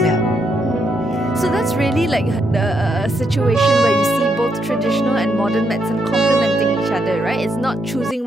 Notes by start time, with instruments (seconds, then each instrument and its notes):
Already playing: tuba A1, trombone section F#3 G#3, french horn section F#4, trumpet section E5 F#5
0.01 timpani A2
0.08 timpani A2
0.16 timpani A2
0.20 trombone section F#3 G#3, french horn section B3, trumpet section E5 F#5
0.30 timpani A2
0.46 timpani A2
0.52 timpani A2, french horn section C#4
0.62 timpani A2
0.69 timpani A2, french horn section B3
0.77 timpani A2
0.85 timpani A2, trombone section F#3 G#3, french horn section B3, trumpet section E5 F#5
0.94 timpani A2
1.10 timpani A2
1.17 timpani A2
1.25 timpani A2
1.33 timpani A2
1.41 timpani A2
1.49 timpani A2
1.57 timpani A2
1.64 timpani A2
1.72 timpani A2
1.80 timpani A2
1.87 timpani A2
1.95 timpani A2
2.03 timpani A2
2.11 timpani A2
2.20 timpani A2
2.27 timpani A2
2.35 timpani A2
2.43 timpani A2
2.51 timpani A2
2.58 timpani A2
2.65 timpani A2
2.73 timpani A2
2.81 timpani A2
2.86 timpani A2, french horn section B3, trumpet section B4
2.97 timpani A2
3.05 timpani A2
3.13 timpani A2
3.20 timpani A2, french horn section B3, trumpet section B4
3.30 timpani A2
3.38 timpani A2, french horn section G#3, trumpet section G#4
3.45 timpani A2
3.54 tuba A1, trombone section E3 A3, french horn section C#4, trumpet section C#5
4.20 french horn section C#4, trumpet section C#5
4.52 french horn section A3, trumpet section A4
4.69 french horn section D4, trumpet section D5
4.84 french horn section C#4, trumpet section C#5
5.47 french horn section C#4, trumpet section C#5
5.79 french horn section A3, trumpet section A4
5.96 french horn section A3, trumpet section A4
6.12 french horn section C#4, trumpet section C#5
6.76 french horn section A3, trumpet section A4
8.01 french horn section C#4, trumpet section C#5